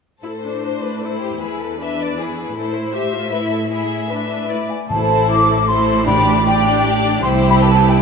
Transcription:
0.22 cello section A2, viola section E4, violin section A4 C5
0.44 viola section D4
0.62 violin section C5
0.82 violin section B4
1.01 viola section E4, violin section A4 C5
1.21 violin section G4
1.41 cello section E2, viola section E4, violin section G#4 B4
1.60 violin section A4
1.79 viola section D4, violin section B4 E5
2.00 violin section D5
2.18 viola section E4, violin section G#4 B4
2.56 cello section A2, viola section E4, violin section A4 C5
2.73 violin section C5
2.96 viola section G4, violin section E5
3.14 viola section F4
3.32 viola section E4, violin section B4
3.51 violin section A4
3.70 viola section E4, violin section G#4 E5
4.09 viola section D4, violin section B4
4.30 viola section D4
4.49 viola section E4, violin section B4 D5, flute section E5
4.69 flute section G#5
4.89 double bass section A1, cello section A2, timpani A2, viola section E4, violin section A4 C5, flute section A5
5.29 flute section D6
5.68 viola section E4, violin section A4 C5, flute section C6
6.07 timpani A2, viola section D4, violin section G4 D5, flute section B5
6.46 viola section D4, violin section G4 D5, flute section G5
7.23 cello section C2, double bass section C2, viola section E4, violin section G4 C5, flute section C6
7.49 flute section B5
7.62 violin section B4, flute section A5
7.89 flute section G5

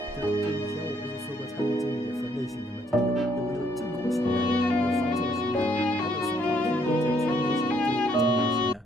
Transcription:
Already playing: felt piano G#3 D#4 G#4 D#5 F5, string section C#4 G#4 D#5
0.22 felt piano G#2 G#4, string section B3
1.58 felt piano B3 D#4 G#4
2.91 felt piano B1 D5, string section F#3 B3 D5
3.15 felt piano D4
3.37 felt piano F#4
3.60 felt piano D4
3.80 felt piano F#4
4.04 felt piano B3
4.25 felt piano F#2, violin F#4
4.48 felt piano B3
4.69 felt piano D4, violin F4
4.92 felt piano C#4
5.12 felt piano D4, violin F#4
5.35 felt piano F#4
5.55 felt piano G#2 C#5, violin G#4, string section D#5
5.78 felt piano D#4
5.98 violin F#4, felt piano F#4
6.22 felt piano D#4
6.40 felt piano F#3, violin F4
6.65 felt piano B3
6.85 felt piano D#3 B4, violin D#4
7.07 felt piano B3
7.28 felt piano D#4, violin F#4
7.50 felt piano C#4
7.70 felt piano D#4, violin G#4
7.92 felt piano F#4
8.13 felt piano A#2 D#5, string section A#3 F#4 C#5, violin F#4
8.36 felt piano C#4
8.57 felt piano F#4

